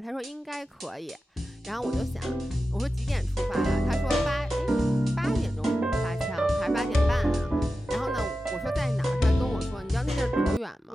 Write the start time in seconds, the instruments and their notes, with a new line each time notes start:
0.23 closed hi-hat
0.52 closed hi-hat
0.80 closed hi-hat
1.09 closed hi-hat
1.36 upright bass A1, kick, open hi-hat
1.64 closed hi-hat
1.81 grand piano B3 C4 E4 G4, muted upright bass stroke, open hi-hat
1.93 upright bass E1, kick, open hi-hat
2.22 grand piano B3 C4 E4 G4, cross-stick, closed hi-hat
2.40 open hi-hat
2.50 upright bass B1, kick, open hi-hat
2.80 closed hi-hat
2.97 open hi-hat
3.07 upright bass F#1, kick, open hi-hat
3.37 grand piano B4, cross-stick, closed hi-hat
3.53 grand piano E2 G3 B3 D4 F#4 C5, muted upright bass stroke, open hi-hat
3.64 upright bass E1, grand piano G4 E5, kick, open hi-hat
3.92 grand piano E5, closed hi-hat
4.10 grand piano D5, snare, ride
4.20 upright bass B1
4.50 grand piano B4, cross-stick, closed hi-hat
4.67 grand piano G3 A#3 D4 E4 A#4, open hi-hat
4.78 upright bass C2, kick, open hi-hat
5.06 closed hi-hat
5.23 grand piano A3 A#3 D4 E4, open hi-hat
5.35 upright bass G1, kick, open hi-hat
5.63 upright bass F#2, grand piano A3 A#3 D4 E4 A#4, cross-stick, closed hi-hat
5.82 grand piano C5
5.92 upright bass B1, grand piano A4 E5, kick, open hi-hat
6.20 upright bass F#2, grand piano E5, closed hi-hat
6.38 grand piano D5
6.49 upright bass F#1, kick, open hi-hat
6.67 grand piano A3 B3 D4 F#4
6.77 grand piano F#5, cross-stick, closed hi-hat
6.94 grand piano G#4 D5, muted upright bass stroke, kick, ride
7.04 upright bass E1
7.23 grand piano G#3 B3 D4 F4
7.34 closed hi-hat
7.42 upright bass B1
7.50 upright bass D#2, grand piano G#3 B3 D4 E4
7.62 upright bass G#1, kick, open hi-hat
7.89 upright bass G#1, grand piano B4, cross-stick, closed hi-hat
8.07 grand piano C5
8.18 upright bass A1, grand piano C5 E5, kick, open hi-hat
8.45 grand piano E5, closed hi-hat
8.63 upright bass G#1, grand piano D5
8.75 upright bass C2, kick, open hi-hat
9.04 grand piano B4, cross-stick, closed hi-hat
9.22 grand piano F#3 A3 C4 E4 A4, kick, ride
9.31 upright bass F#1
9.61 closed hi-hat
9.78 muted upright bass stroke
9.89 upright bass B1, kick, open hi-hat
10.07 snare
10.18 grand piano B4, cross-stick, closed hi-hat
10.33 grand piano G3 B3 D4 F#4 C5, muted upright bass stroke
10.45 upright bass E2, grand piano G4 E5, kick, open hi-hat